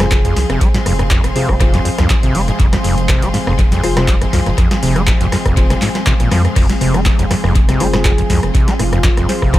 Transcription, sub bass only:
0.00 0.30 F1 medium
0.36 0.45 C2 loud
0.50 0.57 F1 medium
0.86 1.16 F1 loud
1.24 1.31 F1 medium
1.49 1.78 F1 loud
1.98 2.06 C2 loud
2.23 2.31 G#1 medium
2.35 2.51 F1 loud
2.60 2.76 F1 loud
2.84 3.15 F1 loud
3.22 3.30 F1 medium
3.47 3.77 F1 loud
3.84 4.26 F1 medium
4.33 4.41 C2 loud
4.46 4.54 F1 medium
4.83 5.13 F1 loud
5.21 5.28 F1 medium
5.46 5.75 F1 loud
6.20 6.27 G#1 loud
6.31 6.48 F2 loud
6.56 6.72 F1 loud
6.81 7.11 F1 loud
7.19 7.26 F1 medium
7.44 7.73 F1 loud
7.80 8.23 F1 medium
8.30 8.38 C2 loud
8.43 8.50 F1 medium
8.79 9.10 F1 loud
9.17 9.25 F1 medium
9.42 9.58 F1 loud

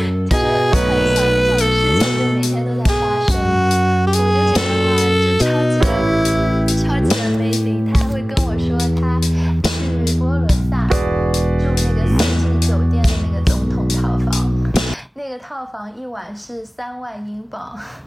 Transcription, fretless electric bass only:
0.00 0.27 F#2 medium
0.31 0.70 B2 medium
0.73 2.00 B1 medium
2.00 3.23 B2 medium
3.28 4.51 F#2 medium
4.55 5.36 F#2 medium
5.40 5.79 B2 medium
5.83 7.10 A1 medium
7.10 8.33 A2 medium
8.37 9.60 E2 medium
9.64 10.45 E2 medium
10.49 10.88 B1 medium
12.19 13.43 E2 medium
13.47 14.70 B1 medium
14.74 14.94 B1 medium

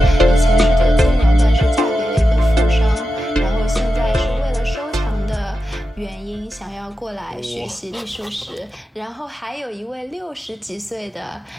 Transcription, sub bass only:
0.00 0.17 E1 medium
0.20 1.17 E1 loud
1.22 1.56 A1 medium
2.17 2.93 A1 loud
3.35 4.72 E1 loud
4.93 5.91 G1 medium
5.95 6.48 E1 medium
6.51 7.30 E1 loud
7.31 7.51 E1 medium
7.53 8.46 A1 loud

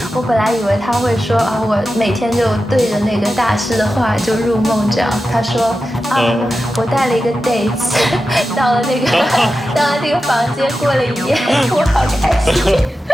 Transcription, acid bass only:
0.13 0.18 D#3 medium
0.23 0.27 A#2 medium
0.36 0.42 G#2 medium
0.46 0.53 B3 loud
0.69 0.77 G#2 loud
0.93 1.00 G#2 medium
1.06 1.14 G#2 medium
1.16 1.23 G#2 loud
1.29 1.41 G#2 loud
1.39 1.46 G#3 medium
1.52 1.58 D#3 medium
1.62 1.67 A#2 medium
1.76 1.81 G#2 medium
1.86 1.93 B3 loud
2.09 2.16 G#2 loud
2.32 2.39 G#2 medium
2.45 2.54 G#2 medium
2.55 2.63 G#2 loud
2.69 2.80 G#2 loud
2.79 2.86 G#3 medium
2.92 2.97 D#3 medium
3.02 3.06 A#2 medium
3.15 3.21 G#2 medium
3.25 3.32 B3 medium
3.48 3.56 G#2 loud
3.72 3.79 G#2 medium
3.85 3.93 G#2 loud
3.95 4.02 G#2 loud
4.08 4.20 G#2 loud
4.18 4.25 G#3 medium
4.31 4.37 D#3 medium
4.41 4.46 C#3 medium
4.54 4.60 B2 medium
4.65 4.72 D4 loud
4.88 4.95 B2 loud
5.01 5.09 B3 medium
5.11 5.18 B2 medium
5.24 5.33 B2 medium
5.35 5.42 B2 loud
5.48 5.59 B2 loud
5.58 5.65 B3 medium
5.71 5.76 F#3 medium
5.81 5.85 C#3 medium
5.94 6.00 B2 medium
6.04 6.12 D4 loud
6.27 6.35 B2 loud
6.41 6.49 B3 medium
6.51 6.58 B2 medium
6.64 6.72 B2 loud
6.74 6.81 B2 loud
6.87 6.99 B2 loud
6.97 7.04 B3 medium
7.10 7.16 F#3 medium
7.21 7.25 C#3 medium
7.34 7.39 B2 medium
7.44 7.51 D4 loud
7.67 7.74 B2 loud
7.80 7.89 B3 medium
7.90 7.98 B2 medium
8.03 8.12 B2 loud
8.14 8.21 B2 loud
8.27 8.38 B2 loud
8.37 8.44 B3 medium
8.50 8.56 F#3 medium
8.60 8.64 C#3 medium
8.73 8.79 B2 medium
8.83 8.91 D4 loud
9.07 9.14 B2 loud
9.20 9.28 B3 medium
9.30 9.37 B2 medium
9.43 9.51 B2 loud
9.53 9.60 B2 loud
9.66 9.78 B2 loud
9.76 9.84 B3 medium
9.90 9.95 F#3 medium
10.00 10.04 C#3 medium
10.13 10.18 B2 medium
10.23 10.30 D4 loud
10.46 10.53 B2 loud
10.59 10.68 B3 medium
10.69 10.77 B2 medium
10.83 10.91 B2 medium
10.93 11.00 B2 loud
11.06 11.11 B2 loud
11.16 11.27 F#3 medium
11.29 11.35 A2 medium
11.39 11.46 B3 loud
11.52 11.61 B2 loud
11.62 11.73 B2 loud
11.76 11.84 F#3 medium
11.86 11.93 G#2 loud
11.99 12.10 G#2 loud
12.09 12.16 G#3 medium
12.22 12.28 D#3 medium
12.32 12.37 A#2 medium
12.45 12.51 G#2 medium
12.55 12.63 B3 loud
12.79 12.85 G#2 loud

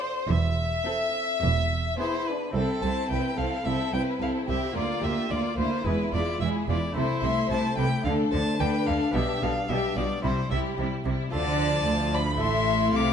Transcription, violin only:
0.00 0.32 C5 medium
0.30 1.98 E5 medium
1.99 2.28 C5 medium
2.27 2.54 B4 medium
2.54 2.84 A4 medium
2.82 3.09 A5 medium
3.10 3.39 G5 medium
3.37 3.66 F5 medium
3.65 3.93 E5 medium
3.93 4.01 G5 medium
4.21 4.29 F5 soft
4.49 4.76 E5 medium
4.77 5.05 D5 medium
5.03 5.32 E5 medium
5.31 5.57 D5 medium
5.58 5.87 C5 medium
5.86 6.13 B4 medium
6.13 6.40 D5 medium
6.40 6.48 E5 medium
6.70 6.95 D5 soft
6.96 7.25 C5 medium
7.24 7.50 C6 medium
7.51 7.77 A5 medium
7.77 8.04 G5 medium
8.04 8.12 F5 medium
8.32 8.61 A5 medium
8.60 8.88 G5 medium
8.86 9.14 F5 medium
9.15 9.44 E5 medium
9.43 9.70 F5 medium
9.69 9.98 E5 medium
9.96 10.23 D5 medium
10.23 10.50 C5 medium
10.51 10.59 E5 medium
11.33 12.16 A5 medium
12.14 12.41 B5 medium
12.42 12.97 C6 medium
12.96 13.13 D6 medium

